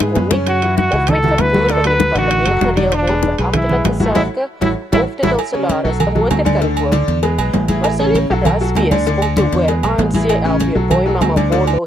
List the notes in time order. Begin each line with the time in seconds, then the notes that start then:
0.00 G#2 G#3 G#4 B4, high bongo, high conga, high timbale
0.15 F#2 G#3 G#4 B4, low bongo, high conga, low timbale
0.31 C#3 C#4 C#5, low bongo, high conga, high timbale
0.47 F#4, high bongo, high conga, high timbale
0.62 E3 E4 F#4, high conga, high timbale
0.77 F#4, high bongo, high conga, low timbale
0.92 C#2 E3 E4 F#4, high timbale
1.07 A4, high bongo, high conga, low conga, high timbale
1.23 E3 E4 F#4, high conga, low conga
1.38 D2 B4, high bongo, low bongo, high conga, high timbale, low timbale
1.54 F#3 F#4 A4, high conga
1.69 D3 D4 A4 D5, high bongo, high conga, high timbale
1.84 F#3 F#4 A4 B4, high bongo, high conga, high timbale
2.00 high bongo, high conga, low timbale
2.15 A1 D3 D4 F#4 D5, high conga, high timbale
2.31 high bongo, high conga, high timbale
2.46 F#1 F#3 F#4 A4, high bongo, high conga, high timbale
2.61 E1 F#3 F#4 A4, high bongo, low bongo, high conga, low timbale
2.76 D3 D4 D5, high bongo, high conga, high timbale
2.92 D4, high bongo, high conga, high timbale
3.07 G#3 G#4 B4, high conga, high timbale
3.23 high bongo, high conga, low timbale
3.38 B1 G#3 G#4 B4, high timbale
3.54 E4, high bongo, high conga, low conga, high timbale
3.69 G#3 G#4 B4, high conga, low conga
3.84 A1, high bongo, low bongo, high conga, high timbale, low timbale
4.00 E3 A3 E4 F#4, high conga
4.15 A1 E4 F#4 A4, low bongo, high conga, high timbale
4.61 A1 E4 F#4 A4, low bongo, high conga, high timbale
4.92 A1 E4 F#4 A4, low bongo, high conga, high timbale
5.23 A1 E4 F#4 A4, low bongo, high conga, high timbale
5.39 cowbell, high conga, low agogo
5.53 C#3 C#4 C#5, high conga
5.69 cowbell, high conga, low timbale, low agogo
5.84 B1 F#3 F#4 A4
6.00 cowbell, high conga, low conga, low agogo
6.15 F#3 F#4 A4, high conga, low conga
6.31 D2, cowbell, high conga, low timbale, low agogo
6.45 D3 D4 D5, cowbell, high conga, low agogo
6.61 D3 D4 D5, cowbell, high conga
6.77 high conga, low agogo
6.92 D3 D4 D5, cowbell, high conga, low timbale, low agogo
7.08 E2, cowbell, high conga
7.23 G#3 G#4 B4, cowbell, high conga, low agogo
7.38 B1 G#3 G#4 B4, high conga, low agogo
7.53 A1, cowbell, high conga, low timbale
7.68 E3 E4 G#4, high conga, low agogo
7.84 cowbell, high conga, low agogo
7.99 C#3 C#4 C#5, high conga
8.14 cowbell, high conga, low timbale, low agogo
8.30 B1 F#3 F#4 A4
8.45 cowbell, high conga, low conga, low agogo
8.60 F#3 F#4 A4, high conga
8.75 D2, cowbell, high conga, low timbale, low agogo
8.91 D3 D4 D5, cowbell, high conga, low agogo
9.06 D3 D4 D5, cowbell, high conga
9.22 high conga, low agogo
9.37 D3 D4 D5, cowbell, high conga, low timbale, low agogo
9.52 E2, cowbell, high conga
9.67 G#3 G#4 B4, cowbell, high conga, low agogo
9.83 B1 G#3 G#4 B4, high conga, low agogo
9.98 A1, cowbell, high conga, low timbale
10.14 E3 E4 G#4, high conga, low agogo
10.29 cowbell, high conga, low agogo
10.45 C#3 C#4 C#5, high conga
10.60 cowbell, high conga, low timbale, low agogo
10.75 B1 F#3 F#4 A4
10.91 cowbell, high conga, low conga, low agogo
11.06 F#3 F#4 A4, high conga
11.21 D2, cowbell, high conga, low timbale, low agogo
11.36 D3 D4 D5, cowbell, high conga, low agogo
11.52 D3 D4 D5, cowbell, high conga
11.67 high conga, low agogo